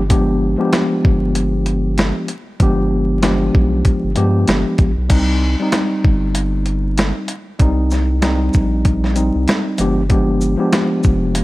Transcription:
Already playing: G1
0.09 F3 G#3 B3 D4 G4, kick, closed hi-hat
0.58 F3 G#3 B3 D4 G4
0.73 snare, closed hi-hat
1.05 G1, kick
1.35 closed hi-hat
1.66 closed hi-hat
1.98 snare, closed hi-hat
2.28 closed hi-hat
2.60 G1 F3 G#3 B3 D4 G4, kick, closed hi-hat
3.22 F3 G#3 B3 D4 G4, snare, closed hi-hat
3.55 B1, kick
3.85 kick, closed hi-hat
4.04 G1
4.15 G2 F3 G#3 B3 D4 G4, closed hi-hat
4.48 G1, snare, closed hi-hat
4.78 A#1, kick, closed hi-hat
4.98 B1
5.09 C2 G3 C4 D#4, kick, closed hi-hat, crash
5.60 G3 C4 D#4
5.72 finger snap, snare, closed hi-hat
6.05 G1, kick
6.35 closed hi-hat
6.66 closed hi-hat
6.97 finger snap, snare, closed hi-hat
7.28 closed hi-hat
7.59 C2 G3 C4 D#4, kick, closed hi-hat
7.91 snare, shaker
8.21 G3 C4 D#4, finger snap, snare, closed hi-hat
8.53 A#1, kick, shaker
8.85 kick, closed hi-hat
9.04 snare
9.14 G3 C4 D#4, closed hi-hat, shaker
9.35 C2
9.48 finger snap, snare, closed hi-hat
9.78 G1 F3 G#3 B3 D4 G4, closed hi-hat, shaker
10.09 F3 G#3 B3 D4 G4, kick, closed hi-hat
10.41 shaker
10.58 F3 G#3 B3 D4 G4
10.73 finger snap, snare, closed hi-hat
11.03 F1, kick, shaker
11.35 closed hi-hat

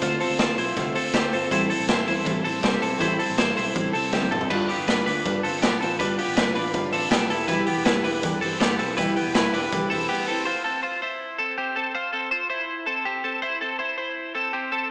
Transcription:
0.01 D2 D3 A3 C4 F4 C5, kick, closed hi-hat
0.20 C4 F4 A4 C5, open hi-hat
0.30 D2
0.38 A3 C4 F4 C5, kick, snare, closed hi-hat
0.57 B1 C4 E4 F4 C5, open hi-hat
0.76 C2 D3 A3 C4 F4 C5, kick, closed hi-hat
0.94 D2 C4 F4 A4 C5, open hi-hat
1.13 D2 A3 C4 F4 G4 C5, kick, snare, closed hi-hat
1.32 G1 C4 F4 A4 C5, open hi-hat
1.51 A1 A2 E3 G3 C4 E4 A4 C5, kick, closed hi-hat
1.70 G3 C4 E4 A4, open hi-hat
1.80 A1
1.87 G3 C4 E4 A4 C5, kick, snare, closed hi-hat
2.06 E2 G3 C4 E4 A4 C5, open hi-hat
2.24 A2 E3 G3 C4 E4 A4, kick, closed hi-hat
2.42 A1 G3 C4 E4 A4, open hi-hat
2.60 C2 G3 C4 E4 G4 A4, kick, closed hi-hat
2.64 C4, snare
2.79 B1 G3 C4 E4 A4, open hi-hat
2.98 A1 A2 E3 G3 C4 E4 A4 C5, kick, closed hi-hat
3.17 G3 C4 E4 A4, open hi-hat
3.30 A1
3.36 G3 C4 E4 A4 C5, kick, snare, closed hi-hat
3.55 B1 G3 C4 E4 A4 C5, open hi-hat
3.74 A1 A2 E3 G3 C4 E4 A4, kick, closed hi-hat
3.92 C2 G3 C4 E4 A4, open hi-hat
4.12 D2 G3 C4 E4 G4 A4, kick, snare
4.22 high tom
4.31 F1 G3 C4 E4 A4, mid tom
4.41 floor tom
4.50 G1 G3 D4 F4 B4, kick, crash
4.69 B3 D4 F4 G4 B4, open hi-hat
4.78 G1
4.86 G3 D4 F4 B4, kick, snare, closed hi-hat
5.06 D2 D4 F4 B4, open hi-hat
5.25 G2 G3 D4 F4 B4, kick, closed hi-hat
5.43 G1 C4 D4 F4 A4 B4, open hi-hat
5.62 B1 G3 B3 D4 F4 G4 B4, kick, snare, closed hi-hat
5.80 A1 C4 D4 F4 A4 B4, open hi-hat
5.99 G1 G3 D4 F4 B4, kick, closed hi-hat
6.16 B3 D4 F4 G4 B4, open hi-hat
6.28 G1
6.35 G3 D4 F4 B4, kick, snare, closed hi-hat
6.54 A1 D4 F4 B4, open hi-hat
6.72 G1 G3 D4 F4 B4, kick, closed hi-hat
6.91 A1 C4 D4 F4 A4 B4, open hi-hat
7.10 B1 G3 B3 D4 F4 G4 B4, kick, snare, closed hi-hat
7.30 E1 E4 G4 A4 B4, open hi-hat
7.48 E3 G3 E4 G4 B4, kick, closed hi-hat
7.66 B3 E4 G4 B4, open hi-hat
7.77 E1
7.84 G3 E4 G4 B4, kick, snare, closed hi-hat
8.04 E1 D4 E4 G4 B4, open hi-hat
8.23 E2 E3 G3 E4 G4 B4, kick, closed hi-hat
8.41 G2 C4 E4 G4 A4 B4, open hi-hat
8.60 G1 G3 B3 E4 G4 B4, kick, snare, closed hi-hat
8.79 B1 C4 G4 A4 B4, open hi-hat
8.83 E4
8.97 E1 E3 G3 E4 G4 B4, kick, closed hi-hat
9.16 B3 E4 G4 B4, open hi-hat
9.26 E1
9.34 G3 E4 G4 B4, kick, snare, closed hi-hat
9.53 E1 D4 E4 G4 B4, open hi-hat
9.71 F1 E3 G3 E4 G4 B4, kick, closed hi-hat
9.90 E1 C4 E4 G4 A4 B4, open hi-hat
10.09 G3 B3 E4 G4 B4
10.27 C4 E4 G4 A4 B4
10.46 F4 C5
10.64 C4 A4
10.83 F4 C5
11.02 E4 C5
11.39 C4 A4
11.58 C4 G4
11.76 C4 A4
11.95 F4 C5
12.13 C4 A4
12.31 F4 C5
12.50 E4 C5
12.86 C4 A4
13.05 C4 G4
13.24 C4 A4
13.42 E4 C5
13.61 C4 A4
13.79 E4 C5
13.98 E4 C5
14.35 C4 A4
14.53 C4 G4
14.72 C4 A4

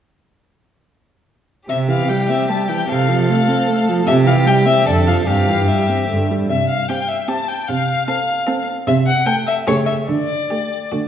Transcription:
1.69 C3 G4 E5
1.88 E3 F5
2.09 G3 G5
2.29 C4 E5
2.49 G3 A5
2.69 E3 G5
2.89 C3 A4 F5
3.09 F3
3.28 A3 F5
3.48 C4
3.68 A3
3.88 F3
4.07 C3 G4 E5
4.26 E3 F5
4.46 G3 G5
4.66 C4 E5
4.86 F2 D3 A4 D5
5.07 F3 F5
5.26 G2 C3 G4 F5
5.48 E3
5.68 G3 E5
5.89 C4
6.09 G2 D3
6.31 G3
6.49 C3 E5
6.69 F5
6.89 C4 G4 G5
7.08 E5
7.28 C4 G4 A5
7.48 G5
7.68 C3 F5
8.08 C4 A4 F5
8.47 C4 A4
8.87 C3 E5
9.07 F#5
9.26 A3 A4 G5
9.47 E5
9.67 C#3 A3 G4 C#5
9.86 E5
10.08 D3 D5
10.50 A3 G4
10.92 D3 A3 F#4

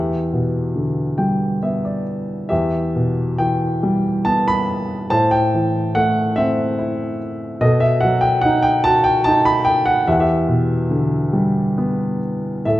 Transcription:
Already playing: E2 G4 E5
0.33 B2
0.76 D3
1.18 G3 G5
1.63 B3 E5
1.85 D5
2.49 E2 G4 E5
2.96 B2
3.38 E3 G5
3.83 G3
4.25 B3 A5
4.48 B5
5.10 A2 C5 A5
5.31 G5
5.54 E3
5.95 A3 F#5
6.36 C4 E5
6.78 E4
7.61 B2 A4 D#5
7.80 E5
8.01 F#3 F#5
8.21 G5
8.41 D#4 F#5
8.63 G5
8.84 F#4 A5
9.04 G5
9.24 D#4 A5
9.45 B5
9.65 G5
9.86 F#5
10.07 E2 G4 E5
10.12 F#5
10.20 G4 E5
10.48 B2
10.91 D3
11.33 G3
11.78 B3
12.65 A2 A4 E5

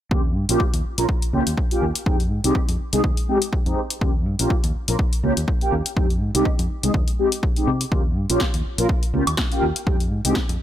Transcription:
0.11 D#2 A#3 C#4 F4 G4, kick
0.35 G2
0.49 A#1 A#3 C#4 F4 G4, closed hi-hat
0.60 kick
0.74 D#2, closed hi-hat
0.84 muted fingered electric bass stroke
0.97 A#1 A#3 C#4 F4 A#4, closed hi-hat
1.09 kick
1.22 closed hi-hat
1.33 C#2 A#3 C#4 F4 G4
1.47 D#2, closed hi-hat
1.57 kick
1.71 A#3 C#4 F4 G4, closed hi-hat
1.82 D#2
1.95 closed hi-hat
2.06 F2 G#3 C4 D#4 G4, kick
2.20 closed hi-hat
2.31 G#2
2.44 C2 G#3 C4 D#4 G4, closed hi-hat
2.55 kick
2.69 F2, closed hi-hat
2.80 muted fingered electric bass stroke
2.92 C2 G#3 C4 D#4 G#4, closed hi-hat
3.04 D#2, kick
3.17 closed hi-hat
3.28 G#3 C4 D#4 G4
3.42 closed hi-hat
3.53 kick
3.66 F2 G#3 C4 D#4 G4, closed hi-hat
3.90 closed hi-hat
4.01 D#2 A#3 C#4 F4 G4, kick
4.26 G2
4.39 A#1 A#3 C#4 F4 G4, closed hi-hat
4.50 kick
4.64 D#2, closed hi-hat
4.75 muted fingered electric bass stroke
4.88 A#1 A#3 C#4 F4 A#4, closed hi-hat
4.99 kick
5.13 closed hi-hat
5.23 C#2 A#3 C#4 F4 G4
5.37 D#2, closed hi-hat
5.48 kick
5.61 A#3 C#4 F4 G4, closed hi-hat
5.72 D#2
5.86 closed hi-hat
5.96 F2 G#3 C4 D#4 G4, kick
6.10 closed hi-hat
6.21 G#2
6.34 C2 G#3 C4 D#4 G4, closed hi-hat
6.45 kick
6.59 F2, closed hi-hat
6.70 muted fingered electric bass stroke
6.83 C2 G#3 C4 D#4 G#4, closed hi-hat
6.94 D#2, kick
7.08 closed hi-hat
7.18 G#3 C4 D#4 G4
7.32 closed hi-hat
7.43 kick
7.56 G#3 C4 D#4 G4, closed hi-hat
7.67 C3
7.81 closed hi-hat
7.92 D#2 A#3 C#4 F4 G4, kick
8.16 G2
8.29 A#1 A#3 C#4 F4 G4, closed hi-hat
8.40 kick, snare
8.54 D#2, closed hi-hat
8.65 muted fingered electric bass stroke
8.78 A#1 A#3 C#4 F4 A#4, closed hi-hat
8.89 kick
9.03 closed hi-hat
9.13 C#2 A#3 C#4 F4 G4
9.27 D#2, closed hi-hat, high woodblock
9.37 kick, snare
9.51 A#3 C#4 F4 G4, closed hi-hat
9.62 D#2
9.76 closed hi-hat
9.87 F2 G#3 C4 D#4 G4, kick
10.00 closed hi-hat
10.11 G#2
10.24 C2 G#3 C4 D#4 G4, closed hi-hat
10.35 kick, snare
10.49 F2, closed hi-hat

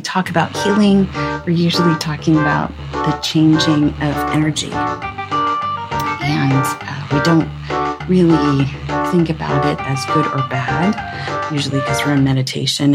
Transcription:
0.25 G1, high conga, long guiro
0.55 D4 G4 A#4, high conga, short guiro
0.70 short guiro
0.85 D2, high conga, long guiro
1.00 high conga
1.14 D2 D4 G4 A#4, high conga, short guiro
1.29 short guiro
1.44 G1, high conga, long guiro
1.73 D4 G4 A#4, high conga, short guiro
1.89 short guiro
2.04 D2, high conga, long guiro
2.19 high conga
2.33 D2 D4 G4 C5, high conga, short guiro
2.49 short guiro
2.63 D2, bombo low, bombo rim, high conga, long guiro
2.79 high conga
2.93 D4 F#4 A4, bombo rim, high conga, short guiro
3.08 bombo rim, short guiro
3.23 A1, bombo rim, high conga, long guiro
3.38 high conga
3.52 A1 D4 F#4 C5, bombo low, bombo rim, high conga, short guiro
3.68 bombo rim, short guiro
3.82 D2, bombo low, bombo rim, high conga, long guiro
3.98 high conga
4.12 D4 F#4 A4, bombo rim, high conga, short guiro
4.27 bombo rim, high conga, short guiro
4.42 A1, bombo rim, high conga, long guiro
4.57 low conga
4.72 A1 D4 F#4 A4, bombo low, bombo rim, low conga, short guiro
4.87 bombo rim, low conga, short guiro
5.02 G1 G4, bombo low, bombo rim, high conga, high timbale, long guiro
5.18 G4
5.31 D4 G4 A#4 D5, bombo rim, high conga, high timbale, short guiro
5.47 bombo rim, high timbale, short guiro
5.61 G1 D5, bombo rim, high conga, high timbale, long guiro
5.77 A#4
5.91 G1 D4 G4 A#4, bombo low, bombo rim, high conga, high timbale, low timbale, short guiro
6.06 A4, bombo rim, high timbale, short guiro
6.21 G1 G4, bombo low, bombo rim, high conga, high timbale, long guiro
6.51 D4 G4 A#4, bombo rim, high conga, high timbale, short guiro
6.66 bombo rim, high timbale, short guiro
6.80 G1, bombo rim, high conga, high timbale, long guiro
7.10 G1 D4 G4 A#4, bombo low, bombo rim, high conga, high timbale, low timbale, short guiro
7.25 bombo rim, high timbale, short guiro
7.40 D2, bombo low, bombo rim, high conga, high timbale, long guiro
7.70 D4 F#4 A4, bombo rim, high conga, high timbale, short guiro
7.85 bombo rim, high timbale, short guiro
8.00 D2, bombo rim, high conga, high timbale, long guiro
8.30 D2 D4 F#4 A4, bombo low, bombo rim, high conga, high timbale, short guiro
8.45 bombo rim, high timbale, short guiro
8.59 D2, bombo low, bombo rim, high conga, high timbale, long guiro
8.74 high conga
8.89 D4 F#4 A4, bombo rim, high conga, high timbale, short guiro
9.04 bombo rim, high timbale, short guiro
9.19 D2, bombo rim, high conga, high timbale, long guiro
9.48 D2 D4 F#4 A4, bombo low, bombo rim, high conga, high timbale, low timbale, short guiro
9.63 bombo rim, high timbale, short guiro
9.78 G1 G4, bombo low, bombo rim, high conga, high timbale, long guiro
9.95 G4
10.08 D4 G4 A#4 D5, bombo rim, high conga, high timbale, short guiro
10.23 bombo rim, high timbale, short guiro
10.38 G1 D5, bombo rim, high conga, high timbale, long guiro
10.53 F5
10.68 G1 D4 G4 A#4 G5, bombo low, bombo rim, high conga, high timbale, low timbale, short guiro
10.82 F5, bombo rim, high timbale, short guiro
10.97 G1 G5, bombo low, bombo rim, high conga, high timbale, long guiro
11.13 high conga
11.27 D4 G4 A4, bombo rim, high conga, high timbale, short guiro
11.42 bombo rim, high timbale, short guiro
11.57 G1, bombo rim, high conga, high timbale, long guiro
11.73 D5
11.86 G1 D4 G4 A#4 F5, bombo low, bombo rim, high conga, high timbale, low timbale, short guiro
12.02 G5, bombo rim, high timbale, short guiro
12.17 D2, bombo low, bombo rim, high conga, high timbale, long guiro

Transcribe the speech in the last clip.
talk about healing, we're usually talking about the changing of energy. And uh, we don't really think about it as good or bad, usually because we're in meditation